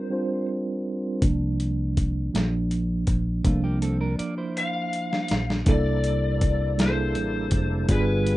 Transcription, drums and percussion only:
1.22 kick medium
1.22 closed hi-hat medium
1.60 closed hi-hat soft
1.97 kick medium
1.97 closed hi-hat soft
2.35 snare medium
2.35 closed hi-hat medium
2.71 closed hi-hat soft
3.07 kick medium
3.07 closed hi-hat medium
3.45 kick loud
3.45 closed hi-hat medium
3.82 closed hi-hat medium
4.19 closed hi-hat medium
4.57 closed hi-hat medium
4.93 closed hi-hat soft
5.13 snare medium
5.28 snare medium
5.28 closed hi-hat medium
5.50 snare medium
5.66 kick loud
5.66 closed hi-hat medium
6.04 closed hi-hat medium
6.41 kick medium
6.41 closed hi-hat medium
6.79 snare loud
6.79 closed hi-hat medium
7.15 closed hi-hat soft
7.51 kick medium
7.51 closed hi-hat medium
7.89 kick loud
7.89 closed hi-hat medium
8.27 closed hi-hat medium

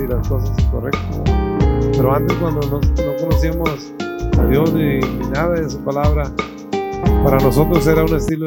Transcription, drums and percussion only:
0.24 shaker medium
0.45 shaker soft
0.58 kick medium
0.58 closed hi-hat medium
0.58 shaker soft
0.92 cross-stick loud
0.92 shaker medium
1.12 shaker soft
1.26 kick medium
1.26 closed hi-hat medium
1.26 shaker medium
1.60 kick loud
1.60 shaker medium
1.81 shaker soft
1.93 closed hi-hat medium
1.93 shaker medium
1.93 shaker soft
2.28 cross-stick loud
2.28 shaker medium
2.48 high woodblock medium
2.48 shaker soft
2.62 closed hi-hat medium
2.62 shaker medium
2.62 shaker soft
2.82 kick medium
2.82 shaker soft
2.97 shaker medium
3.18 shaker soft
3.31 kick medium
3.31 closed hi-hat medium
3.31 high woodblock medium
3.31 shaker soft
3.51 shaker soft
3.65 cross-stick loud
3.65 shaker medium
3.85 shaker soft
4.00 closed hi-hat medium
4.00 shaker soft
4.00 shaker medium
4.19 shaker medium
4.33 kick loud
4.33 shaker medium
4.54 shaker soft
4.66 closed hi-hat medium
4.66 shaker medium
4.66 shaker soft
5.01 cross-stick loud
5.01 shaker medium
5.21 high woodblock medium
5.21 shaker soft
5.35 closed hi-hat medium
5.35 shaker medium
5.35 shaker soft
5.56 shaker soft
5.69 shaker medium
5.91 shaker soft
6.03 kick medium
6.03 closed hi-hat medium
6.03 high woodblock medium
6.03 shaker soft
6.05 shaker soft
6.24 shaker soft
6.38 cross-stick loud
6.38 shaker medium
6.58 shaker soft
6.72 closed hi-hat medium
6.72 shaker soft
6.72 shaker medium
6.92 shaker medium
7.05 kick loud
7.05 shaker medium
7.27 shaker soft
7.39 closed hi-hat medium
7.39 shaker soft
7.39 shaker medium
7.74 cross-stick loud
7.74 shaker medium
7.93 high woodblock medium
7.93 shaker soft
8.07 closed hi-hat medium
8.07 shaker medium
8.07 shaker soft

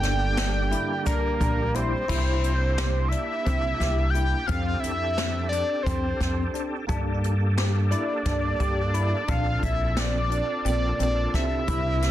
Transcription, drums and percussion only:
0.03 snare soft
0.03 closed hi-hat medium
0.03 shaker soft
0.37 snare loud
0.37 closed hi-hat medium
0.72 closed hi-hat medium
1.06 kick loud
1.06 closed hi-hat medium
1.06 shaker medium
1.41 kick medium
1.41 closed hi-hat medium
1.75 closed hi-hat medium
2.09 kick loud
2.09 crash medium
2.44 closed hi-hat medium
2.78 snare medium
2.78 closed hi-hat medium
3.12 closed hi-hat medium
3.46 kick medium
3.46 closed hi-hat medium
3.81 kick medium
3.81 snare soft
3.81 closed hi-hat medium
4.15 closed hi-hat medium
4.49 kick loud
4.49 closed hi-hat medium
4.83 closed hi-hat soft
5.18 snare medium
5.18 closed hi-hat medium
5.52 closed hi-hat medium
5.86 kick medium
5.86 closed hi-hat medium
6.21 kick medium
6.21 snare soft
6.21 closed hi-hat medium
6.55 closed hi-hat medium
6.89 kick loud
6.89 closed hi-hat medium
7.24 closed hi-hat medium
7.58 snare medium
7.58 closed hi-hat medium
7.92 closed hi-hat medium
8.25 kick medium
8.25 snare soft
8.25 closed hi-hat medium
8.60 kick medium
8.60 closed hi-hat medium
8.94 closed hi-hat medium
9.28 kick loud
9.28 closed hi-hat medium
9.63 kick medium
9.63 closed hi-hat medium
9.97 snare loud
9.97 closed hi-hat medium
10.31 closed hi-hat medium
10.65 closed hi-hat medium
11.00 closed hi-hat medium
11.34 kick medium
11.34 snare soft
11.34 closed hi-hat medium
11.68 kick loud
11.68 closed hi-hat medium
12.02 snare soft
12.02 closed hi-hat medium

